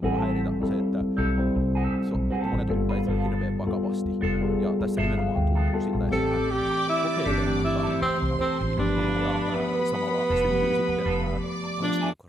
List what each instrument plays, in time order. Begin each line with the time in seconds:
0.02 fingered electric bass A1, tine electric piano G3 C4 E4 A4, clean electric guitar B3 F#4 G#4
0.18 clean electric guitar C4 G4 A4
0.61 tine electric piano G3 C4 E4 A4, muted clean electric guitar stroke, muted fingered electric bass stroke
0.79 muted clean electric guitar stroke
1.01 muted fingered electric bass stroke
1.17 fingered electric bass B1, tine electric piano G3 C4 E4 A4, clean electric guitar C4 G4 A4
1.37 tine electric piano G3 C4 E4 C5, muted clean electric guitar stroke
1.55 fingered electric bass C2, muted clean electric guitar stroke
1.75 clean electric guitar C4 G4 A4
1.93 muted clean electric guitar stroke
2.14 fingered electric bass B1, muted clean electric guitar stroke
2.30 clean electric guitar C4 G4 A4
2.53 fingered electric bass A1
2.68 fingered electric bass G1, tine electric piano G3 A#3 F4 A4, muted clean electric guitar stroke
2.76 tine electric piano B3
2.89 clean electric guitar B3 F4 B4
3.07 fingered electric bass G1, clean electric guitar B3 F4 A4
3.65 tine electric piano G3 B3 F4 A4, muted clean electric guitar stroke, muted fingered electric bass stroke
3.83 muted clean electric guitar stroke
4.05 muted fingered electric bass stroke
4.21 fingered electric bass F1, tine electric piano G3 B3 F4 A4, clean electric guitar B3 F4 A4
4.41 tine electric piano G3 B3 F4 G#4, muted clean electric guitar stroke
4.50 tine electric piano A4
4.80 muted clean electric guitar stroke, muted fingered electric bass stroke
4.97 fingered electric bass G1, clean electric guitar B3 F4 A4, tine electric piano E5
5.18 tine electric piano F5, muted clean electric guitar stroke
5.35 fingered electric bass D2, tine electric piano G5, muted clean electric guitar stroke
5.55 clean electric guitar B3 F4 A4
5.73 tine electric piano G3 B3 F4 A4 A5, muted clean electric guitar stroke
5.93 fingered electric bass A#1, muted clean electric guitar stroke
6.11 fingered electric bass A1, tine electric piano E3 A3 C4 G4, clean electric guitar C4 G4 A4, tenor saxophone A4, string section D5 D6
6.51 tenor saxophone G4
6.70 muted clean electric guitar stroke
6.87 tenor saxophone E4, muted clean electric guitar stroke
7.25 fingered electric bass G1, tine electric piano E3 A3 C4 G4, clean electric guitar C4 G4 A4, tenor saxophone D4
7.45 tine electric piano E3 A3 C4 G4, muted clean electric guitar stroke
7.63 tenor saxophone E4, muted clean electric guitar stroke
7.83 clean electric guitar C4 G4 A4
8.01 tenor saxophone C4, string section C5 C6, muted clean electric guitar stroke, muted fingered electric bass stroke
8.22 fingered electric bass C2, muted clean electric guitar stroke
8.39 clean electric guitar C4 G4 A4, tenor saxophone C4, muted fingered electric bass stroke
8.61 fingered electric bass A1
8.76 fingered electric bass G1, tine electric piano F3 A3 B3 G4, tenor saxophone D4, string section B4 B5, muted clean electric guitar stroke
8.97 clean electric guitar B3 F4 B4
9.15 clean electric guitar B3 F4 A4
9.55 tenor saxophone B3
9.74 muted clean electric guitar stroke
9.91 tenor saxophone B3, muted clean electric guitar stroke
10.29 fingered electric bass F1, clean electric guitar B3 F4 A4
10.48 tine electric piano F3 A3 B3 G4, muted clean electric guitar stroke
10.88 muted clean electric guitar stroke, muted fingered electric bass stroke
11.05 fingered electric bass F1, clean electric guitar B3 F4 A4
11.26 muted clean electric guitar stroke
11.43 string section D5 D6, muted clean electric guitar stroke
11.64 muted clean electric guitar stroke
11.80 tine electric piano F3 A3 B3 F4, tenor saxophone D4
12.01 clean electric guitar B3 F4 A4